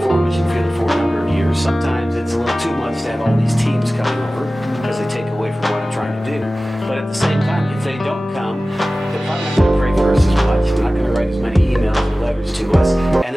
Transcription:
Already playing: clean electric guitar G2 A3 C4, fm electric piano F#4 G4
0.02 fm electric piano G4
0.10 fm electric piano F2 D#3 A#3 F4, clean electric guitar F3
0.50 clean electric guitar A#3
0.89 fm electric piano D4, clean electric guitar D#4, clap
1.29 fm electric piano F2 D#3 A#3
1.68 clean electric guitar A#3
2.47 clean electric guitar A#3 D#4 G4, clap
3.26 clean electric guitar A#2, fm electric piano A#2 D#3 G#3
3.66 clean electric guitar G#3
4.05 clean electric guitar C4, clap
4.84 clean electric guitar G#3
5.63 clean electric guitar G#3 C4 D#4, clap
6.03 clean electric guitar A2
6.42 clean electric guitar A2
6.82 clean electric guitar G3
7.21 fm electric piano A2 D3 G3, clean electric guitar A3, clap
7.41 clean electric guitar B3
8.00 clean electric guitar G3, reverse cymbal
8.79 clean electric guitar G3 B3 D4, clap
9.57 808-style bass G1, fm electric piano G3 D4 F4 A4 C5, kick, closed hi-hat, impact
9.96 fm electric piano G3 D4 F4 A4 C5, closed hi-hat
10.17 808-style bass A1, kick, cross-stick
10.37 clap, closed hi-hat
10.76 closed hi-hat
11.16 closed hi-hat
11.56 808-style bass G1, kick, closed hi-hat
11.76 cross-stick
11.95 clap, closed hi-hat
12.72 808-style bass F1, fm electric piano F3 C4 G4 A#4 D#5, kick, closed hi-hat
13.12 fm electric piano F3 C4 G4 A#4 C5, closed hi-hat

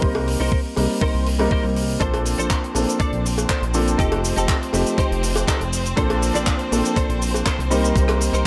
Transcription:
Already playing: clean electric guitar D#4 A#4 C5
0.02 analog synth bass C2, grand piano G3 A#3 C4 D#4 A#4, kick
0.15 cowbell
0.28 open hi-hat
0.40 analog synth bass C2, clean electric guitar D#4 A#4 C5
0.52 kick
0.76 analog synth bass C2, grand piano G3 A#3 C4 D#4 A#4, muted clean electric guitar stroke, open hi-hat, cowbell
1.01 clean electric guitar D#4 A#4 C5, kick
1.15 analog synth bass C2
1.26 open hi-hat
1.39 grand piano G3 A#3 C4 D#4 A#4, cowbell
1.51 clean electric guitar D#4 A#4 C5, kick
1.64 analog synth bass C2
1.76 muted clean electric guitar stroke, open hi-hat
2.00 analog synth bass A#1, grand piano F3 A#3 C4 D4 A4, string section C4 C5, clean electric guitar D4 A4 C5, kick, closed hi-hat, cabasa
2.14 closed hi-hat, cowbell
2.25 open hi-hat, cabasa
2.38 analog synth bass A#1, clean electric guitar D4 A4 C5, closed hi-hat, cabasa
2.50 kick, clap, closed hi-hat, cabasa
2.64 closed hi-hat
2.74 analog synth bass A#1, grand piano F3 A#3 C4 D4 A4, muted clean electric guitar stroke, open hi-hat, cowbell, cabasa
2.89 closed hi-hat, cabasa
2.99 analog synth bass A#1, clean electric guitar D4 A4 D5, kick, closed hi-hat, cabasa
3.13 analog synth bass A#1, closed hi-hat
3.26 open hi-hat, cabasa
3.38 closed hi-hat, cowbell, cabasa
3.49 clean electric guitar D4 A4 C5, kick, clap, closed hi-hat, cabasa
3.62 analog synth bass A#1, closed hi-hat
3.74 grand piano F3 A#3 C4 D4 A4, muted clean electric guitar stroke, open hi-hat, cabasa
3.87 closed hi-hat, cabasa
3.98 analog synth bass F1, grand piano F3 A3 C4 D#4 G4, clean electric guitar D#4 G4 A4, kick, closed hi-hat, cabasa
4.12 closed hi-hat, cowbell
4.24 open hi-hat, cabasa
4.36 analog synth bass F1, clean electric guitar D#4 G4 A4, closed hi-hat, cabasa
4.48 kick, clap, closed hi-hat, cabasa
4.63 closed hi-hat
4.72 analog synth bass F1, grand piano F3 A3 C4 D#4 G4, muted clean electric guitar stroke, open hi-hat, cowbell, cabasa
4.86 closed hi-hat, cabasa
4.98 clean electric guitar D#4 G4 C5, kick, closed hi-hat, cabasa
5.11 analog synth bass F1, closed hi-hat
5.23 open hi-hat, cabasa
5.36 closed hi-hat, cowbell, cabasa
5.47 clean electric guitar D#4 G4 A4, kick, clap, closed hi-hat, cabasa
5.61 analog synth bass F1, closed hi-hat
5.72 muted clean electric guitar stroke, open hi-hat, cabasa
5.86 closed hi-hat, cabasa
5.97 analog synth bass A#1, grand piano F3 A#3 C4 D4 A4, clean electric guitar D4 A4 C5, kick, closed hi-hat, cabasa
6.10 closed hi-hat, cowbell
6.22 open hi-hat, cabasa
6.34 analog synth bass A#1, clean electric guitar D4 A4 D5, closed hi-hat, cabasa
6.47 kick, clap, closed hi-hat, cabasa
6.59 closed hi-hat
6.71 analog synth bass A#1, grand piano F3 A#3 C4 D4 A4, muted clean electric guitar stroke, open hi-hat, cowbell, cabasa
6.85 closed hi-hat, cabasa
6.96 analog synth bass A#1, clean electric guitar D4 A4 C5, kick, closed hi-hat, cabasa
7.09 analog synth bass A#1, closed hi-hat
7.22 open hi-hat, cabasa
7.34 closed hi-hat, cowbell, cabasa
7.46 clean electric guitar D4 A4 C5, kick, clap, closed hi-hat, cabasa
7.59 analog synth bass C2, closed hi-hat
7.70 grand piano G3 A#3 C4 D#4 A#4, clean electric guitar D#4 A#4 C5, open hi-hat, cabasa
7.84 closed hi-hat, cabasa
7.95 analog synth bass C2, grand piano G3 A#3 C4 D#4 A#4, kick, closed hi-hat, cabasa
8.08 cross-stick, closed hi-hat, cowbell
8.20 open hi-hat, cabasa
8.33 analog synth bass C2, clean electric guitar D#4 A#4 C5, closed hi-hat, cabasa

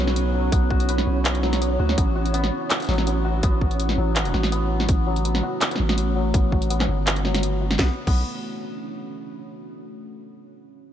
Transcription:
Already playing: 808-style bass B1, santur F#3 B3 F#4 B4, ambient pad B3 C#4 E4 C#5, synth texture C#4 C#5
0.08 snare
0.16 closed hi-hat
0.34 santur F#3
0.52 808-style bass B1, santur B3, kick, closed hi-hat
0.70 santur F#4, kick
0.80 closed hi-hat
0.89 santur B4, closed hi-hat
0.98 snare
1.07 808-style bass B1
1.25 clap, closed hi-hat
1.35 closed hi-hat
1.43 santur F#3, snare
1.53 snare, closed hi-hat
1.61 santur B3, closed hi-hat
1.79 808-style bass D2, santur F#4
1.89 snare
1.97 808-style bass A1, ambient pad A3, santur B3, kick, closed hi-hat
2.15 ambient pad C#4, santur F#4
2.26 closed hi-hat
2.34 santur B3, closed hi-hat
2.44 snare
2.70 clap, closed hi-hat
2.80 closed hi-hat
2.82 closed hi-hat
2.84 closed hi-hat
2.87 santur F#3, snare, closed hi-hat
2.89 808-style bass A1, closed hi-hat
2.91 closed hi-hat
2.93 closed hi-hat
2.96 snare, closed hi-hat
3.07 santur B3, closed hi-hat
3.25 santur F#4
3.43 808-style bass A1, santur B3, kick, closed hi-hat
3.61 kick
3.71 closed hi-hat
3.80 closed hi-hat
3.89 snare
3.98 808-style bass A1, santur F#3
4.16 santur B3, clap, closed hi-hat
4.25 closed hi-hat
4.34 808-style bass A1, santur F#4, snare
4.43 snare
4.52 santur B3, closed hi-hat
4.80 snare
4.89 808-style bass A1, kick, closed hi-hat
5.07 santur F#3
5.16 closed hi-hat
5.25 santur B3, closed hi-hat
5.35 snare
5.43 santur F#4
5.61 santur B3, clap, closed hi-hat
5.71 closed hi-hat
5.76 snare
5.80 808-style bass A1
5.89 snare
5.98 closed hi-hat
6.16 santur F#3
6.34 808-style bass A1, santur B3, kick, closed hi-hat
6.52 santur F#4, kick
6.62 closed hi-hat
6.70 santur B3, closed hi-hat
6.80 clap, snare
6.89 808-style bass G1
7.07 clap, closed hi-hat
7.16 closed hi-hat
7.25 santur F#3, snare
7.34 snare, closed hi-hat
7.43 santur B3, closed hi-hat
7.61 santur F#4
7.71 snare
7.79 808-style bass B1, santur B3, ambient pad B3, kick, snare
7.85 ambient pad D4
7.90 ambient pad F#4
7.97 ambient pad C#5
8.07 808-style bass B1, santur B3, kick, crash

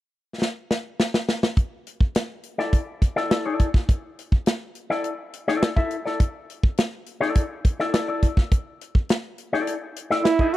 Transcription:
0.42 snare
0.71 snare
1.00 snare
1.14 snare
1.29 snare
1.43 snare
1.57 kick, closed hi-hat
1.87 closed hi-hat
2.01 kick
2.15 snare, closed hi-hat
2.43 closed hi-hat
2.58 clean electric guitar E4 A4 D5, snare
2.73 kick, closed hi-hat
3.02 kick, closed hi-hat
3.16 clean electric guitar E4 A4 D5, snare
3.31 clean electric guitar E4 A4 D5, snare, closed hi-hat
3.46 clean electric guitar E4 A4 D5
3.59 kick, closed hi-hat
3.74 kick, snare
3.89 kick, closed hi-hat
4.19 closed hi-hat
4.32 kick
4.46 snare, closed hi-hat
4.75 closed hi-hat
4.90 clean electric guitar E4 A4 D5, snare
5.04 closed hi-hat
5.33 closed hi-hat
5.48 clean electric guitar E4 A4 D5, snare
5.63 snare, closed hi-hat
5.76 clean electric guitar E4 A4 E5, kick
5.91 closed hi-hat
6.05 clean electric guitar E4 A4 D5, snare
6.20 kick, closed hi-hat
6.50 closed hi-hat
6.63 kick
6.78 snare, closed hi-hat
7.06 closed hi-hat
7.21 clean electric guitar E4 A4 D5, snare
7.35 kick, closed hi-hat
7.65 kick, closed hi-hat
7.80 clean electric guitar E4 A4 D5, snare
7.94 clean electric guitar E4 A4 D5, snare, closed hi-hat
8.08 clean electric guitar E4 A4 D5
8.22 kick, closed hi-hat
8.37 kick, snare
8.52 kick, closed hi-hat
8.81 closed hi-hat
8.95 kick
9.09 snare, closed hi-hat
9.38 closed hi-hat
9.53 clean electric guitar E4 A4 D5, snare
9.67 closed hi-hat
9.96 closed hi-hat
10.10 clean electric guitar E4 A4 D5, snare
10.24 flugelhorn E4, snare, closed hi-hat
10.39 clean electric guitar E4 A4 E5, kick

